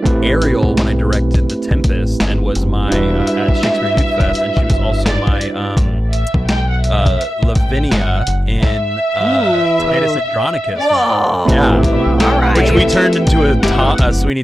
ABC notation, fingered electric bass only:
X:1
M:4/4
L:1/16
Q:"Swing 16ths" 1/4=84
K:Ador
V:1 name="Fingered electric bass" clef=bass
A,,,3 B,,,4- B,,, z2 A,,,2 G,,,2 F,,,2 | E,,,2 z4 z E,,, z2 G,,,3 z3 | A,,,3 B,,,4- B,,, z2 A,,,2 G,,,2 F,,,2 | z16 |
A,,,3 B,,,4- B,,, z2 A,,,2 G,,,2 F,,,2 |]